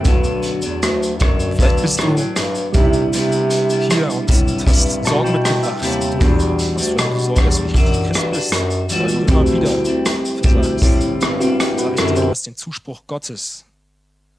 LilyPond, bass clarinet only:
\new Staff \with { instrumentName = "Bass clarinet" } { \clef bass \time 4/4 \key g \major \tempo 4 = 78 g,8. e,16 d,8 fis,8 g,8 a,8 g,8 c8 | c4~ c16 r16 a,8 g,8 b,4 ees,8 | e,8. d,16 b,8 e,8 fis,8 g,8 fis,8 cis,8 | d,4~ d,16 r16 d,8 a,8 g,4 fis,8 | }